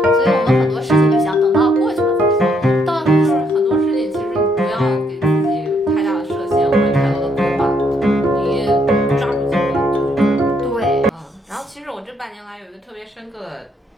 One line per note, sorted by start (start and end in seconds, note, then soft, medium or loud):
0.00 0.10 F4 medium
0.00 0.10 A#4 medium
0.00 0.32 A#4 medium
0.04 0.32 D#5 medium
0.26 0.42 F3 medium
0.47 0.63 C3 medium
0.47 0.75 G4 medium
0.90 1.06 D#3 medium
0.90 1.18 D#4 medium
0.90 1.18 G4 medium
1.12 1.40 F5 medium
1.33 1.61 G4 medium
1.54 1.83 D#4 medium
1.76 2.04 C5 medium
1.98 2.26 F4 medium
1.98 2.26 A#4 medium
2.20 2.48 G#4 medium
2.20 2.48 D#5 medium
2.40 2.57 F3 medium
2.63 2.79 C3 medium
2.63 2.91 G4 medium
3.06 3.22 D#3 medium
3.06 3.34 D#4 medium
3.06 3.34 G4 medium
3.28 3.56 F5 medium
3.50 3.77 G4 medium
3.71 3.99 D#4 medium
3.94 4.21 C5 medium
4.14 4.42 F4 medium
4.14 4.42 G#4 medium
4.35 4.63 G#4 medium
4.35 4.63 D#5 medium
4.57 4.73 F3 soft
4.78 4.95 C3 soft
4.78 5.06 G4 medium
5.22 5.38 D#3 soft
5.22 5.50 D#4 medium
5.22 5.50 G4 soft
5.44 5.72 F5 medium
5.66 5.93 G4 medium
5.87 6.15 D#4 medium
6.08 6.36 C5 soft
6.30 6.58 F4 medium
6.30 6.58 G#4 medium
6.51 10.70 C#2 medium
6.51 6.79 G#4 medium
6.51 6.79 F5 medium
6.72 6.89 G#3 medium
6.72 7.01 B4 medium
6.72 7.01 C#5 medium
6.94 7.10 C#3 medium
6.94 7.22 G#4 medium
7.15 7.44 C#5 medium
7.38 7.54 F3 medium
7.38 7.66 G#4 medium
7.59 7.87 F4 medium
7.59 7.87 G#5 medium
7.80 8.08 G#4 medium
8.02 8.18 G#3 medium
8.02 8.30 C#4 medium
8.24 8.52 F4 medium
8.24 8.52 C#5 medium
8.46 8.74 B4 medium
8.67 8.95 G#4 medium
8.67 8.95 F5 medium
8.88 9.04 G#3 soft
8.88 9.17 B4 medium
8.88 9.17 C#5 medium
9.10 9.26 C#3 medium
9.10 9.38 G#4 medium
9.32 9.60 C#5 medium
9.52 9.69 F3 medium
9.52 9.81 G#4 medium
9.74 10.03 F4 medium
9.74 10.03 G#5 medium
9.95 10.24 G#4 medium
10.17 10.34 G#3 medium
10.17 10.46 C#4 medium
10.38 10.68 F4 medium
10.38 10.67 C#5 medium
10.60 10.89 B4 medium
10.82 11.09 C#2 medium
10.82 11.09 G#4 medium
10.82 11.09 F5 medium
11.04 11.09 G#3 medium
11.04 11.09 A#4 medium
11.04 11.09 C#5 medium